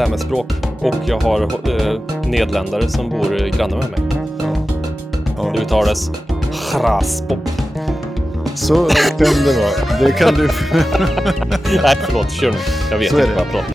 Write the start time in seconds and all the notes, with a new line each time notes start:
0.04 D#2 D#3 F#3 C#4 F#4, kick, closed hi-hat, muted conga
0.21 cross-stick, closed hi-hat
0.35 muted fretless electric bass stroke, closed hi-hat, muted conga
0.50 D#2, kick, cross-stick, closed hi-hat
0.63 muted fretless electric bass stroke, kick, closed hi-hat, high conga
0.78 D#3, closed hi-hat
0.92 D#3 F#3 C#4 F4, cross-stick, closed hi-hat, high conga
1.07 muted fretless electric bass stroke, kick, closed hi-hat
1.20 D#2, kick, cross-stick, closed hi-hat, muted conga
1.36 D#2, closed hi-hat
1.50 cross-stick, closed hi-hat
1.64 D#2 D#3 F#3 C#4 F4, kick, closed hi-hat
1.79 D#3, kick, cross-stick, closed hi-hat, high conga
2.08 D#3, cross-stick, closed hi-hat, muted conga
2.23 kick, closed hi-hat
2.36 D#2 D#3 F#3 C#4 F4, kick, closed hi-hat, muted conga
2.53 cross-stick, closed hi-hat
2.65 muted fretless electric bass stroke, closed hi-hat, muted conga
2.81 D#2, kick, cross-stick, closed hi-hat
2.94 kick, closed hi-hat, high conga
3.11 D#3
3.22 D#3 F#3 C#4 F4, cross-stick, closed hi-hat, high conga
3.39 muted fretless electric bass stroke, kick
3.52 D#2, kick, cross-stick, closed hi-hat, muted conga
3.69 D#2
3.82 cross-stick, closed hi-hat, high conga
3.96 D#2 D#3 F#3 C#4 D#4, kick, closed hi-hat
4.10 D#3, kick, cross-stick, closed hi-hat, high conga
4.27 closed hi-hat
4.40 D#3, cross-stick, closed hi-hat, muted conga
4.55 kick, closed hi-hat
4.68 D#2 D#3 F#3 C#4 F#4, kick, closed hi-hat, muted conga
4.84 cross-stick, closed hi-hat
4.98 muted fretless electric bass stroke, closed hi-hat, muted conga
5.13 D#2, kick, cross-stick, closed hi-hat
5.26 kick, closed hi-hat, high conga
5.42 D#3, closed hi-hat
5.56 D#3 F#3 C#4 F4, cross-stick, closed hi-hat, high conga
5.71 muted fretless electric bass stroke, kick, closed hi-hat
5.84 D#2, kick, cross-stick, closed hi-hat, muted conga
6.01 D#2, closed hi-hat
6.14 cross-stick, closed hi-hat
6.29 D#2 D#3 F#3 C#4 F4, kick, closed hi-hat
6.42 D#3, kick, cross-stick, closed hi-hat, high conga
6.71 D#3, cross-stick, closed hi-hat, muted conga
6.87 kick, closed hi-hat
7.01 D#2 D#3 F#3 C#4 F#4, kick, snare, muted conga
7.29 muted fretless electric bass stroke, high tom, muted conga, low conga
7.46 D#2, snare
7.58 kick, snare, high conga
7.75 D#3
7.87 D#3 F#3 C#4 F4, kick, high conga
8.03 muted fretless electric bass stroke, mid tom
8.17 D#2, kick, muted conga
8.34 D#2
8.45 snare, high conga
8.61 D#2 D#3 F#3 C#4 G#4, mid tom
8.74 D#3 D#5, kick, snare, high conga
9.03 D#3, snare, muted conga
9.19 kick
9.33 D#2 D#3 F#3 C#4 F4 C#5, kick, cross-stick, ride, muted conga
9.48 cross-stick
9.62 ride
9.77 C#2 F4 F5, kick, cross-stick, ride
9.90 kick, ride, high conga
10.07 F#2, cross-stick
10.20 D#3 F#3 C#4 F4 D#5, ride, muted conga, high conga
10.24 D#4
10.35 D#2, kick, cross-stick, ride
10.49 kick, cross-stick, ride, muted conga
10.78 D#2 D#3 F#3 C#4 D#4 C#5, cross-stick, ride, muted conga
10.93 kick, ride
11.06 A#1 D#3 F#3 C#4 G#4, kick, cross-stick, ride, high conga
11.36 A#1, ride
11.52 muted fretless electric bass stroke, kick, cross-stick, ride
11.65 D#2 C#4 C#5, kick, cross-stick, ride, muted conga
11.81 cross-stick
11.94 ride, low conga
12.10 C#2 F4 F5, kick, cross-stick, ride
12.22 D#4 D#5, kick, ride, high conga
12.38 F#2, cross-stick
12.52 C#4 C#5, ride, muted conga, high conga
12.66 D#2, kick, cross-stick, ride
12.81 kick, cross-stick, ride, muted conga
13.10 D#2 D#3 F#3 A#3 C#4 G#4 A#4, cross-stick, ride, muted conga, high conga
13.25 kick, ride
13.38 A#1 D#3 F#3 C#4 F#4, kick, cross-stick, ride, high conga
13.67 A#1 D#3 F#3 C#4 D#4, ride, low conga